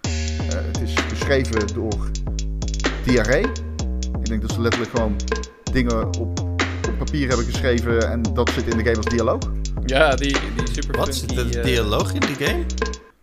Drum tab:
CC |x-----------------------------------------------------------------------------------------------|------------------------------------------------------------------------------------------------|------------------------------------------------------------------------------------------------|------------------------------------------------------------------------------------------------|
HH |x-----------x-----------x-----------x-----------x-----x-----x-----------x---x---x---x-----------|x-----------x-----------x-----------x--x--x--x--x-----------x---x---x---x-----------x-----------|x-----------x-----------x-----------x-----------x-----x-----x-----------x---x---x---x-----------|x-----------x-----------x-----------x-----------x-----------x-----------x-----------o-----------|
CP |------------------------------------------------x-----------------------------------------------|------------------------------------------------x-----------------------------------------------|------------------------------------------------x-----------------------------------------------|------------------------------------------------x-----------------------------------------------|
SD |------------------------------------------------o-----------r-----------------r-----------------|------------------------------------------------o-----------r-----------------r-----------------|------------------------------------------------o-----------r-----------------r-----------------|------------------------------------------------o-----------r-----------------------------------|

CC |------------------------------------------------------------------------------------------------|------------------------------------------------------------------------------------------------|------------------------------------------------------------------------------------------------|
HH |x-----------x-----------x-----------x-----------x-----x-----x-----------x---x---x---x-----------|x-----------x-----------x-----------x--x--x--x--x-----------x---x---x---x-----------x-----------|x-----------x-----------x-----------x-----------x-----x-----x-----------x---x---x---x-----------|
CP |------------------------------------------------x-----------------------------------------------|------------------------------------------------x-----------------------------------------------|------------------------------------------------x-----------------------------------------------|
SD |------------------------------------------------o-----------r-----------------r-----------------|------------------------------------------------o-----------r-----------------r-----------------|------------------------------------------------o-----------r-----------------r-----------------|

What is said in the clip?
Eh, het is geschreven door diarree. Ik denk dat ze letterlijk gewoon dingen op, op papier hebben geschreven en dat zit in de game als dialoog. Ja, die, die super Wat? funky... Zit er eh, dialoog in die game?